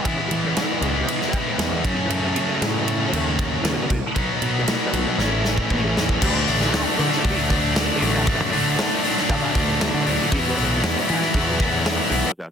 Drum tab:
CC |----------------|----------------|----------------|x---------------|
RD |x-x-x-x-x-x-x-x-|x-x-x-x-x-x-x-x-|x-x-x-x---------|----------------|
HH |----------------|----------------|----------------|--o-o-o-o-o-o-o-|
SD |----o----o--o---|----o-------o---|----o---o-o---o-|---oo--o----o---|
BD |o---------o---o-|----------o---o-|o----------oo--o|o-------o-o-----|

CC |----------------|----------------|
RD |----------------|----------------|
HH |o-o-o-o-o-o-o-o-|o-o-o-o-o---o-o-|
SD |----o--o----o---|----o--o----o---|
BD |o-------o-o-----|o-------o-o-----|